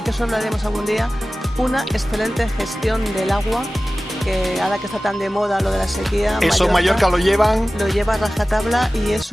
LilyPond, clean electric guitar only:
\new Staff \with { instrumentName = "Clean electric guitar" } { \time 4/4 \key des \lydian \tempo 4 = 130 <ees g bes g'>8. <ees g bes g'>16 r8 <ees g bes g'>4 <ees g bes g'>8. <ees g bes c''>8. | <ees g c' g'>8. <ees g c' g'>16 r8 <ees g c' g'>8 <ees g c' g'>8. <ees g c' g'>16 r8 <ees g c' g'>8 | <ees c'>8. <ees g c' g'>16 <ees c' g'>8. <ees g c' g'>16 r2 | r1 |
r1 | }